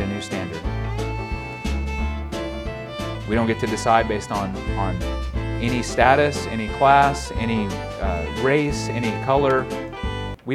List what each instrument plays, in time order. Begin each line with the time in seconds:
Already playing: upright bass G2
0.00 steel-string acoustic guitar C3 G3 B3 E4 G4, fiddle C5
0.30 steel-string acoustic guitar C3 G3 B3 E4 G4, honky-tonk piano B3 C4 E4 G4, snare, hi-hat pedal
0.52 fiddle B4, snare
0.63 upright bass A1, steel-string acoustic guitar C#3 E3 A3 C#4 A4, honky-tonk piano A3 C#4 E4 A4, fiddle G4, brush sweep, kick
0.85 fiddle A4
0.97 steel-string acoustic guitar C#3 E3 A3 C#4 A4, snare, hi-hat pedal
1.17 honky-tonk piano A3 C#4 E4 G4
1.31 upright bass B1, steel-string acoustic guitar C#3 E3 A3 C#4 A4, brush sweep, kick
1.64 upright bass C#2, steel-string acoustic guitar C#3 E3 A3 C#4 A4, snare, hi-hat pedal
1.86 fiddle A4, snare
1.98 upright bass D2, steel-string acoustic guitar D3 F3 A3 E4, honky-tonk piano A3 D4 E4 F4, brush sweep, kick
2.32 upright bass C2, steel-string acoustic guitar D3 F3 A3 E4, fiddle D5, snare, hi-hat pedal
2.52 honky-tonk piano A3 D4 E4 F4
2.65 upright bass B1, steel-string acoustic guitar D3 F3 A3 E4, fiddle E5, brush sweep, kick
2.87 fiddle D5
2.99 upright bass A1, steel-string acoustic guitar D3 F3 A3 E4, snare, hi-hat pedal
3.14 fiddle B4
3.20 fiddle C5, snare
3.32 upright bass G1, steel-string acoustic guitar D3 G3 B3 D4 G4, fiddle B4, brush sweep, kick
3.66 steel-string acoustic guitar D3 G3 B3 D4 G4, snare, hi-hat pedal
3.88 snare
4.00 upright bass C2, steel-string acoustic guitar D3 G3 B3 D4 G4, brush sweep, kick
4.33 upright bass B1, steel-string acoustic guitar D3 G3 B3 D4 G4, snare, hi-hat pedal
4.53 honky-tonk piano A3 C4 E4 G4, fiddle C5, snare
4.66 upright bass A1, steel-string acoustic guitar E3 G3 C4 E4 A4, brush sweep, kick
5.00 upright bass B1, steel-string acoustic guitar E3 G3 C4 E4 A4, fiddle D5, snare, hi-hat pedal
5.22 snare
5.34 upright bass A1, steel-string acoustic guitar E3 G3 C4 E4 A4, fiddle C5, brush sweep, kick
5.67 upright bass G1, steel-string acoustic guitar E3 G3 C4 E4 A4, snare, hi-hat pedal
5.87 honky-tonk piano A3 C4 F4 G4, fiddle E5, snare
6.01 upright bass F1, steel-string acoustic guitar F3 G3 C4 F4 A4, fiddle D5, brush sweep, kick
6.21 fiddle C5
6.33 steel-string acoustic guitar F3 G3 C4 F4 A4, honky-tonk piano A3 C4 F4 G4, snare, hi-hat pedal
6.68 upright bass C2, steel-string acoustic guitar F3 G3 C4 F4 A4, brush sweep, kick
6.88 honky-tonk piano A3 C4 F4 A4
7.01 steel-string acoustic guitar F3 G3 C4 F4 A4, snare, hi-hat pedal
7.25 fiddle B4
7.35 upright bass G1, steel-string acoustic guitar G3 B3 D4 A4, brush sweep, kick
7.55 honky-tonk piano A3 B3 D4 G4
7.69 steel-string acoustic guitar G3 B3 D4 A4, fiddle D5, snare, hi-hat pedal
7.90 snare
8.02 upright bass D2, steel-string acoustic guitar G3 B3 D4 A4, fiddle A4, brush sweep, kick
8.26 fiddle B4
8.36 steel-string acoustic guitar G3 B3 D4 A4, snare, hi-hat pedal
8.57 fiddle A4, snare
8.69 upright bass A1, steel-string acoustic guitar E3 G3 C4 E4 A4, brush sweep, kick
9.03 steel-string acoustic guitar E3 G3 C4 E4 A4, electric slide guitar G4, snare, hi-hat pedal
9.36 upright bass E1, steel-string acoustic guitar E3 G3 C4 E4 A4, electric slide guitar A4, brush sweep, kick
9.57 honky-tonk piano A3 C4 E4 G4, electric slide guitar A4
9.70 steel-string acoustic guitar E3 G3 C4 E4 A4, snare, hi-hat pedal
9.93 hollow-body jazz guitar G4, fiddle B4
10.03 upright bass G1, steel-string acoustic guitar G3 B3 D4 A4, brush sweep, kick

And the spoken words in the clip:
a new standard. We don't get to decide based on, on any status, any class, any uh, race, any color we